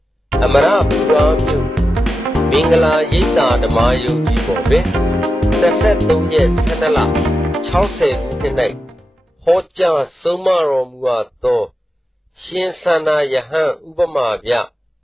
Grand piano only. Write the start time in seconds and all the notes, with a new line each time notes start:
0.33 G#3 C4 D#4 G4
0.90 G#3 C4 D#4 F#4
0.98 G4
2.34 A#3 D4 F4 G4
3.21 A#3 D4 F4 A#4
4.94 G#3 C4 D#4 G4
5.52 G#3 C4 D#4 F4
6.96 A#3 D4 F4 G4
8.02 C5
8.12 A#4 D5
8.31 G4 A#4
8.40 A#3 D4 E4 G4
8.98 C5
9.28 G4 A#4
9.46 E4 G4